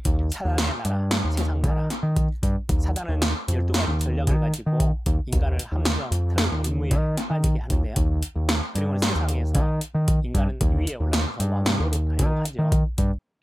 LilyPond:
<<
  \new Staff \with { instrumentName = "Picked electric bass" } { \clef bass \time 5/4 \key ees \major \tempo 4 = 114 ees,8 r16 ees,8 r16 g,8. ees,8. ees8 r16 ees8 r16 g,16 r16 | ees,8 r16 ees,8 r16 f,8. ees,8. ees8 r16 ees8 r16 ees,16 r16 | ees,8 r16 ees,8 r16 f,8. ees,8. ees8 r16 ees8 r16 ees,16 r16 | ees,8 r16 ees,8 r16 g,8. ees,8. ees8 r16 ees8 r16 g,16 r16 |
ees,8 r16 ees,8 r16 g,8. ees,8. ees8 r16 ees8 r16 g,16 r16 | }
  \new DrumStaff \with { instrumentName = "Drums" } \drummode { \time 5/4 <hh bd>8 hh8 <hh sn>8 hh8 <hh sn>8 <hh sn>8 <hh bd>8 <hh sn>8 <hh bd>8 <hh bd>8 | <hh bd>8 hh8 <hh sn>8 hh8 <hh sn>8 hh8 <hh bd>8 hh8 <hh bd>8 <hh bd>8 | <hh bd>8 hh8 <hh sn>8 hh8 <hh sn>8 hh8 <hh bd>8 <hh sn>8 <hh bd>8 <hh bd>8 | <hh bd>8 hh8 <hh sn>8 hh8 <hh sn>8 hh8 <hh bd>8 hh8 <hh bd>8 <hh bd>8 |
<hh bd>8 hh8 <hh sn>8 hh8 <hh sn>8 hh8 <hh bd>8 hh8 <hh bd>8 <hh bd>8 | }
>>